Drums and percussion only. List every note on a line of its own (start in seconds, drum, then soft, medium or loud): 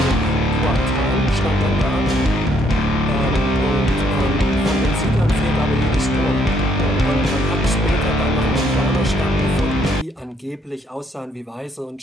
0.10 kick loud
0.10 floor tom medium
0.63 floor tom medium
0.76 kick medium
0.96 floor tom medium
1.28 kick loud
1.41 floor tom medium
1.61 mid tom medium
1.81 kick loud
1.93 floor tom medium
2.06 snare medium
2.06 floor tom medium
2.26 kick loud
2.47 floor tom medium
2.59 floor tom medium
2.71 kick medium
2.71 floor tom medium
3.24 floor tom medium
3.36 kick loud
3.56 floor tom medium
3.88 kick loud
4.00 floor tom medium
4.20 mid tom medium
4.41 kick loud
4.53 floor tom medium
4.65 snare medium
4.65 floor tom medium
4.85 kick medium
5.04 floor tom medium
5.17 floor tom medium
5.30 kick loud
5.30 floor tom medium
5.82 floor tom medium
5.94 kick loud
6.15 floor tom medium
6.47 kick medium
6.59 floor tom medium
6.80 mid tom medium
7.00 kick loud
7.11 floor tom medium
7.24 snare medium
7.24 floor tom medium
7.64 kick loud
7.64 floor tom medium
7.76 floor tom medium
7.89 kick loud
7.89 floor tom medium
8.42 floor tom medium
8.56 snare medium
8.75 floor tom medium
8.95 mid tom medium
9.07 kick loud
9.07 floor tom medium
9.20 floor tom medium
9.20 mid tom medium
9.39 mid tom medium
9.59 kick loud
9.71 floor tom medium
9.84 snare medium
9.84 floor tom medium